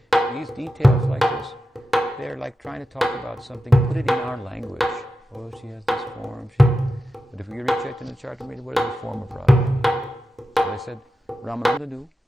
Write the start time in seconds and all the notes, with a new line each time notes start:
0.13 darbuka tek
0.49 darbuka ka
0.67 darbuka ka
0.85 darbuka dum
1.03 darbuka ka
1.21 darbuka tek
1.40 darbuka ka
1.76 darbuka ka
1.93 darbuka tek
2.65 darbuka ka
3.01 darbuka tek
3.37 darbuka ka
3.55 darbuka ka
3.72 darbuka dum
4.08 darbuka tek
4.28 darbuka ka
4.63 darbuka ka
4.81 darbuka tek
5.35 darbuka ka
5.53 darbuka ka
5.88 darbuka tek
6.07 darbuka ka
6.24 darbuka ka
6.60 darbuka dum
6.79 darbuka ka
7.14 darbuka ka
7.51 darbuka ka
7.68 darbuka tek
8.40 darbuka ka
8.76 darbuka tek
9.13 darbuka ka
9.31 darbuka ka
9.48 darbuka dum
9.67 darbuka ka
9.84 darbuka tek
10.04 darbuka ka
10.39 darbuka ka
10.57 darbuka tek
11.29 darbuka ka
11.65 darbuka tek